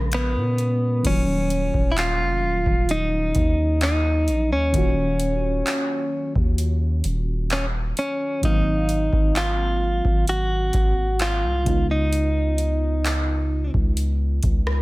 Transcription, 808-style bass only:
Already playing: A#1
0.36 A#2
1.05 D#1
1.74 D#1
2.20 F1
2.43 D#1
2.66 D#1
3.36 D#2
4.28 A#1
4.51 D#2
4.74 D#1
6.36 D#2
7.05 D#1
8.43 G#1
9.13 G#1
10.05 G#1
10.74 G#1
11.43 C2
11.67 C#2
13.74 C#2
14.43 C#2

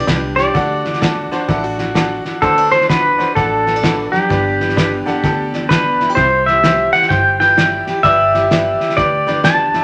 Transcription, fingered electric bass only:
0.08 C2
0.55 D2
1.49 A1
2.43 D2
3.37 A1
4.30 G1
5.24 D2
6.17 C2
7.10 G1
8.04 G1
8.98 D2

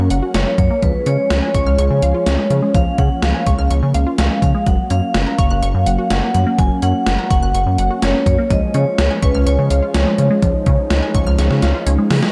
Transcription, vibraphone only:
0.35 C#5
0.59 C#5
0.83 B4
1.07 C#5
1.55 C#5
2.75 F5
2.98 F#5
3.23 F5
4.19 F5
4.43 F5
4.67 F#5
4.91 F5
5.39 F5
6.11 F#5
6.34 F#5
6.58 G#5
6.83 F#5
7.30 F#5
8.03 C#5
8.27 C#5
8.51 D#5
8.75 C#5
9.23 B4
9.47 C#5

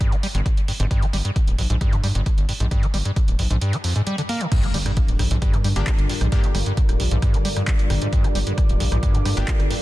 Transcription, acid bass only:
0.00 G2
0.12 G3
0.23 G3
0.35 G2
0.68 G2
0.80 G#2
0.91 G2
1.02 G3
1.13 G3
1.25 G2
1.58 G2
1.70 G#2
1.81 G2
1.92 G3
2.04 G3
2.15 G2
2.49 G2
2.60 G#2
2.71 G2
2.83 G3
2.94 G3
3.05 G2
3.39 G2
3.50 G#2
3.61 G2
3.73 G3
3.84 F2
3.96 G#2
4.07 G3
4.18 D3
4.29 A#3
4.41 D3
4.52 G2
4.63 G3
4.74 G3
4.86 G2
5.19 G2
5.31 G#2
5.42 G2
5.53 G3
5.64 G3
5.76 G2
6.10 G2
6.21 G#2
6.32 G2
6.44 G3
6.55 G3
6.66 G2
7.00 G2
7.11 G#2
7.22 G2
7.34 G3
7.45 G3
7.57 G2
7.90 G2
8.02 G#2
8.13 G2
8.24 G3
8.35 G3
8.47 G2
8.80 G2
8.92 G#2
9.03 G2
9.14 G3
9.25 G3
9.37 G2
9.70 G2

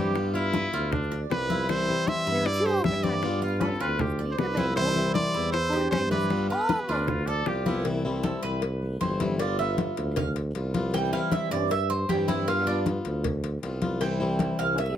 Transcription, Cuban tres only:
Already playing: D5
0.35 F5
0.54 B4
0.74 F4
1.12 D5
1.50 E4
1.69 E4
2.08 C5
2.27 E4
2.66 G4
3.03 D5
3.42 F5
3.61 B4
3.80 F4
4.19 D5
4.57 E4
4.77 E4
5.15 C5
5.34 E4
5.73 G4
6.11 D5
6.50 F5
6.70 B4
6.89 F4
7.27 D5
7.66 E4
8.24 A4
8.43 B4
9.01 C5
9.39 D5
9.59 E5
10.17 F5
10.94 G5
11.13 F5
11.32 E5
11.51 D5
11.71 E5
11.90 C5
12.09 G4
12.28 E4
12.48 F4
12.67 D4
14.01 G5
14.59 F5
14.78 E5

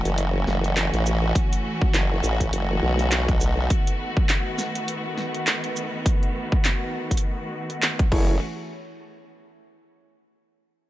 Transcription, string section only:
Already playing: E3 A3 C#4 F#4
3.70 D#3 B3
8.12 E3 A3 C#4 F#4

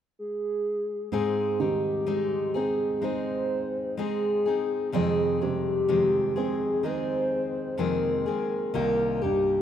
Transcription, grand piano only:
1.12 G#2
1.60 D#3
2.08 G#3
2.56 C4
3.02 D#4
3.99 G#3
4.94 F2
5.43 C3
5.89 G#3
6.37 C4
6.84 D#4
7.79 G#3
8.75 C2
9.24 G2

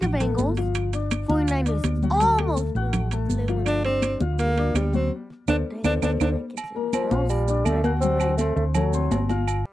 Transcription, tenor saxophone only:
3.67 D4
3.85 C4
4.39 A#3
4.76 G3
4.95 C4
5.49 D4
5.85 D4
6.03 D4
6.21 D4

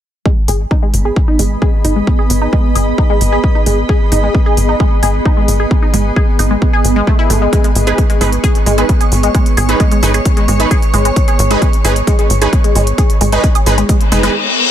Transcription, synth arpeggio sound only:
0.26 G#3
0.48 G#4
0.71 D#4
0.82 G#3
1.05 G#4
1.28 D#4
1.39 G#3
1.62 G#4
1.85 D#4
1.96 G#3
2.19 G#4
2.42 D#4
2.53 G#3
2.76 G#4
2.98 D#4
3.10 G#3
3.32 G#4
3.55 D#4
3.66 G#3
3.89 G#4
4.12 D#4
4.23 G#3
4.46 G#4
4.69 D#4
4.80 G#3
5.03 G#4
5.25 D#4
5.37 G#3
5.60 G#4
5.82 D#4
5.94 G#3
6.16 G#4
6.39 D#4
6.51 G#3
6.73 G#4
6.96 G#3
7.07 A3
7.19 E4
7.30 A3
7.42 G#3
7.53 G#3
7.64 G#3
7.87 G#4
8.10 G#3
8.21 G#3
8.44 G#4
8.66 G#3
8.78 G#3
9.01 G#4
9.23 G#3
9.35 G#3
9.57 G#4
9.80 G#3
9.92 G#3
10.14 G#4
10.37 G#3
10.48 G#3
10.71 G#4
10.94 G#3
11.05 G#3
11.28 G#4
11.51 G#3
11.62 G#3
11.85 G#4
12.07 G#3
12.19 G#3
12.42 G#4
12.64 G#3
12.75 G#3
12.98 G#4
13.21 G#3
13.32 G#3
13.55 G#4
13.78 G#3
13.89 G#3
14.12 G#3
14.23 G#3

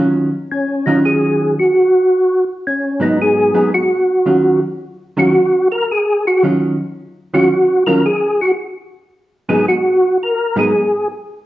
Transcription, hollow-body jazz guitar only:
Already playing: D#3 F#3 C#4 F4
0.87 D#3 F#3 C#4 F4
3.00 G#2 F#3 B3 D#4
3.54 G#2 F#3 B3 D#4
4.26 D#3 F#3 C#4 F4
5.17 D#3 F#3 C#4 F4
6.43 D#3 F#3 C#4 F4
7.34 D#3 F#3 C#4 F4
7.87 D#3 F#3 C#4 F4
9.49 G#2 F#3 B3 D#4
10.56 G#2 F#3 B3 D#4

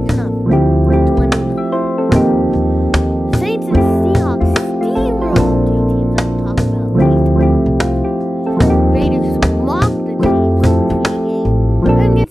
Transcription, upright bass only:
0.10 A1
0.50 D2
1.17 C2
2.12 D#2
2.53 D#2
2.93 D#2
3.75 F2
4.41 E2
4.97 A1
5.37 A#1
6.58 A1
6.99 D2
7.66 C2
8.61 D#2
9.02 D#2
9.42 D#2
10.23 F2
10.90 E2
11.45 A1
11.86 A#1

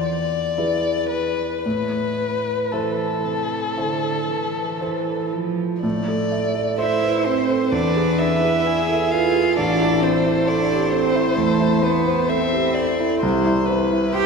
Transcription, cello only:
0.58 E3
2.72 E3
3.25 C3
3.77 D3
4.29 E3
5.33 F3
6.79 E4
7.26 C4
7.72 D4
8.21 E4
9.11 F4
9.57 D4
10.02 C4
10.47 D4
10.92 C4
11.37 A3
11.82 B3
12.29 C4
14.14 G4

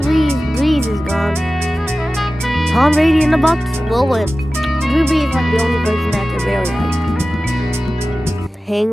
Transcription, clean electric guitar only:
0.04 C#3 E3 G#3 E4, muted clean electric guitar stroke
0.30 E4
0.55 muted clean electric guitar stroke
0.83 D#3
1.09 E2
1.36 B3
1.63 E3 B3
1.90 G#4
2.15 B2 G#3
2.68 E3 G#3
2.95 B3
3.21 B2
3.49 D#4
3.75 A2
4.01 B2
4.28 C#3
4.54 E4
4.82 E3 C#4
5.08 E4
5.34 E2 E3 G#3 B3 G#4
5.61 G#4
5.87 E3 B3
6.15 G#4
6.40 B2 G#3
6.67 B3
6.93 G#3, muted clean electric guitar stroke
7.20 B3
7.47 B2 B3 D#4 F#4, muted clean electric guitar stroke
7.74 F#4
8.00 A2
8.26 B2

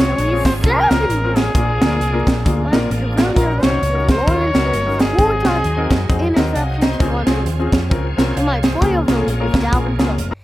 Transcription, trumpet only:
0.00 C#5
0.45 C5
0.64 A#4
1.36 G#4
3.37 A#4
3.64 C#5
4.10 C5
4.27 C5
4.38 C#5
5.00 G#4

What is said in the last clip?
till he's 70. My jabroni of the week is Lawrence for his four touch interceptions in one game. And my play of the week is Dalvin Cook.